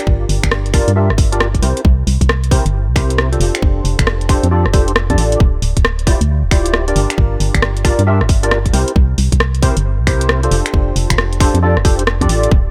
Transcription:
Already playing: D4 F4 G4 A#4 D5
0.07 G1, kick
0.29 G1, open hi-hat
0.43 G1, finger snap, kick, closed hi-hat
0.51 cross-stick
0.66 closed hi-hat
0.74 D4 F4 G4 A#4 D5, finger snap, kick, open hi-hat
0.88 G2, closed hi-hat
0.96 D4 F4 G4 A#4 E5
1.10 G1, cross-stick
1.18 kick, open hi-hat
1.32 D4 F4 G4 A#4 D5, closed hi-hat
1.40 cross-stick
1.54 kick, closed hi-hat
1.62 C2 C4 E4 G4 A#4 C5, open hi-hat
1.77 closed hi-hat
1.85 C2, kick
2.07 C2, open hi-hat
2.21 C2, kick, closed hi-hat
2.29 cross-stick
2.44 closed hi-hat
2.51 C4 E4 G4 A#4 C5, kick, open hi-hat
2.66 G1, closed hi-hat
2.88 C2
2.96 C4 E4 G4 A#4 C5, finger snap, kick, open hi-hat
3.10 closed hi-hat
3.18 cross-stick
3.32 D4 F4 G4 A4 C5, closed hi-hat
3.40 F1, open hi-hat
3.55 finger snap, closed hi-hat
3.62 F1, kick
3.85 F1, open hi-hat
3.99 F1, finger snap, kick, closed hi-hat
4.07 cross-stick
4.21 closed hi-hat
4.29 D4 F4 G4 A4 C5, finger snap, kick, open hi-hat
4.43 F2, closed hi-hat
4.51 D4 F4 G4 A4 D5
4.66 F1, cross-stick
4.73 D4 F4 G4 A4 C5, kick, open hi-hat
4.88 closed hi-hat
4.96 cross-stick
5.10 F2 D4 F4 G4 A4 D5, kick, closed hi-hat
5.18 A1, open hi-hat
5.32 closed hi-hat
5.40 D1, kick
5.62 D1, open hi-hat
5.77 D1, kick, closed hi-hat
5.85 cross-stick
5.99 closed hi-hat
6.07 E4 F4 G4 C5 D5, kick, open hi-hat
6.21 D2, closed hi-hat
6.43 D1
6.51 E4 F4 G4 C5 D5, finger snap, kick, open hi-hat
6.66 closed hi-hat
6.74 cross-stick
6.88 D4 F4 G4 A#4 D5, closed hi-hat
6.96 G1, open hi-hat
7.10 finger snap, closed hi-hat
7.18 G1, kick
7.40 G1, open hi-hat
7.54 G1, finger snap, kick, closed hi-hat
7.62 cross-stick
7.77 closed hi-hat
7.84 D4 F4 G4 A#4 D5, finger snap, kick, open hi-hat
7.99 G2, closed hi-hat
8.07 D4 F4 G4 A#4 E5
8.21 G1, cross-stick
8.29 kick, open hi-hat
8.43 D4 F4 G4 A#4 D5, closed hi-hat
8.51 cross-stick
8.66 kick, closed hi-hat
8.73 C2 C4 E4 G4 A#4 C5, open hi-hat
8.88 closed hi-hat
8.96 C2, kick
9.18 C2, open hi-hat
9.32 C2, kick, closed hi-hat
9.40 cross-stick
9.55 closed hi-hat
9.62 C4 E4 G4 A#4 C5, kick, open hi-hat
9.77 G1, closed hi-hat
9.99 C2
10.07 C4 E4 G4 A#4 C5, finger snap, kick, open hi-hat
10.21 closed hi-hat
10.29 cross-stick
10.43 D4 F4 G4 A4 C5, closed hi-hat
10.51 F1, open hi-hat
10.66 finger snap, closed hi-hat
10.74 F1, kick
10.96 F1, open hi-hat
11.10 F1, finger snap, kick, closed hi-hat
11.18 cross-stick
11.33 closed hi-hat
11.40 D4 F4 G4 A4 C5, finger snap, kick, open hi-hat
11.54 F2, closed hi-hat
11.63 D4 F4 G4 A4 D5
11.77 F1, cross-stick
11.85 D4 F4 G4 A4 C5, kick, open hi-hat
11.99 closed hi-hat
12.07 cross-stick
12.21 F2 D4 F4 G4 A4 D5, kick, closed hi-hat
12.29 A1, open hi-hat
12.43 closed hi-hat
12.51 D1, kick

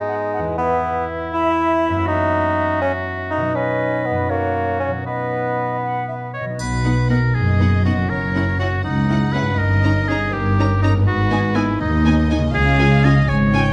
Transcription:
Already playing: G#2 G#3 B3 D#4 F#4 B4
0.08 F#5
0.34 F#5
0.39 E2
0.43 B3
0.48 E4
0.52 G#4
0.57 B3 E4 E5
1.33 E4
1.89 F#2
1.94 A#3
1.98 E4
2.03 F#4
2.08 D#4
2.82 C#4
3.31 D#4
3.37 B2
3.41 F#3
3.46 D#4
3.50 F#4
3.55 C#4 B4 D#5
4.06 B3
4.11 F#2
4.16 F#3
4.20 C#4
4.25 F#4
4.29 A#3 F#4 C#5
4.80 C#4
4.88 B2
4.92 F#3
4.97 D#4
5.01 F#4
5.06 B3 B4 D#5
5.83 F#5
6.08 E5
6.33 C#5 D#5
6.41 B2
6.45 F#3
6.50 D#4
6.55 F#4
6.59 B1 B2 B4, triangle
6.84 B3 D#4 F#5
7.10 B3 D#4 A#4 F#5
7.35 F#1 F#2 G#4 D#5
7.60 B3 D#4 F#5
7.85 B3 D#4 F#4 F#5
7.92 F#2
7.96 F#3
8.01 C#4
8.05 E4
8.10 F#1 F#2 A#4 C#5
8.35 C#4 E4 F#5
8.59 C#4 E4 F#4 F#5
8.84 C#2 D#4 F#5
9.10 C#4 E4 F#5
9.33 C#4 E4 B4 F#5
9.42 G2
9.46 A#3
9.50 C#4
9.55 G1 D#4 A#4 D#5
9.60 G2
9.84 C#4 D#4 A#5
10.08 C#4 D#4 G#4 A#5
10.33 G1 G2 G4 A#4
10.59 C#4 D#4 A#5
10.82 C#4 D#4 A#5
10.89 G#2
10.93 G#3
10.98 B3
11.02 D#4 B4
11.07 G#1 G#2 F#4
11.31 B3 D#4 G#5
11.55 B3 D#4 E4 G#5
11.80 D#2 D#4 D#5
12.05 B3 D#4 G#5
12.29 B3 D#4 G#5
12.37 C#3
12.42 G#3
12.46 C#4
12.51 C#2 F4 F5
12.55 C#3 G#4
12.79 C#4 F4 G#5
13.04 C#4 F4 D#5 G#5
13.28 G#1 G#2 C#5 G#5
13.53 C#4 F4 G5 G#5

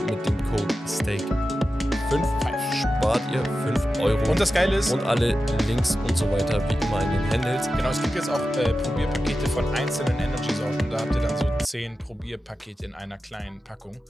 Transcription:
Already playing: C#3 E3 A3 C#4 F#4 G#4 A4 C#5
0.08 C#5, finger snap
0.27 C#4, kick, closed hi-hat
0.39 F#1 C#4
0.58 C#4, closed hi-hat
0.69 C#4, snare
0.88 A4
1.00 F#4, finger snap, kick, low conga
1.19 C#4, closed hi-hat
1.31 A1 C#3 G#3 C#4 E5
1.50 C#3, closed hi-hat
1.61 A1 C#4, kick
1.80 A1 C#3, finger snap, closed hi-hat
1.92 C#4 A5, snare
2.11 G#4, closed hi-hat
2.23 A1 C#5
2.41 F#4, kick, closed hi-hat
2.53 C#5 G#5
2.72 C#4, finger snap, closed hi-hat
2.84 A1 C#4 F#5
3.03 C#4, kick, closed hi-hat
3.14 C#4, snare
3.33 A4
3.45 F#4 E5, finger snap
3.64 C#4
3.76 A1 C#4 D5, kick
3.95 C#3, closed hi-hat
4.06 A1 C#4 C#5
4.25 A1 C#3, closed hi-hat
4.37 C#4, finger snap, kick, snare
4.56 G#4, closed hi-hat
4.67 A1 C#5
4.86 F#4, closed hi-hat, low conga
4.98 C#5
5.17 C#4, finger snap, kick, closed hi-hat
5.29 A1 G#4
5.48 C#5, closed hi-hat
5.59 C#4, snare
5.78 C#2 F#4, kick, closed hi-hat
5.90 E1 C#4, low conga
6.09 E2 C#4, finger snap, closed hi-hat
6.20 E1 D3 D4 E4 D5
6.39 D3, closed hi-hat
6.51 E1, finger snap
6.70 E1 D3, kick
6.82 D4 G#5, snare
7.01 G#4, closed hi-hat
7.12 E1 D5
7.31 F#4, kick, closed hi-hat
7.43 D5 F#5, finger snap
7.62 D4, closed hi-hat
7.74 E1 D4 E5
7.92 D4, closed hi-hat
7.95 closed hi-hat
7.98 closed hi-hat
8.01 D4, kick, snare, closed hi-hat
8.23 D4, finger snap
8.35 F#4 D5, cabasa
8.54 D4, closed hi-hat
8.65 E1 D4 F#4 C#5, kick
8.84 D3, closed hi-hat
8.91 C#5
8.96 E1 D4 B4
9.15 E1 D3, finger snap, closed hi-hat
9.27 D4, snare
9.46 G#4, kick, closed hi-hat
9.48 closed hi-hat
9.51 closed hi-hat
9.53 closed hi-hat
9.55 E1 D5, closed hi-hat
9.76 F#4, closed hi-hat
9.88 D5, finger snap
10.07 D4, kick, closed hi-hat
10.18 E1 D4
10.37 D4, closed hi-hat
10.49 D4, snare
10.68 D4
10.80 F#4, finger snap, kick, low conga
10.99 D4, closed hi-hat
11.10 B1 B2 A3 D4 D5
11.29 D3, closed hi-hat
11.41 B1 D4, kick
11.60 B1 D3, finger snap, closed hi-hat

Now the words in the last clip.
mit dem Code STEAK5 spart ihr 5 Euro. Und das Geile ist, und alle Links und so weiter wie immer in den Handles. genau, es gibt jetzt auch äh, Probierpakete von einzelnen Energy-Sorten. Da habt ihr dann so zehn Probierpakete in einer kleinen Packung.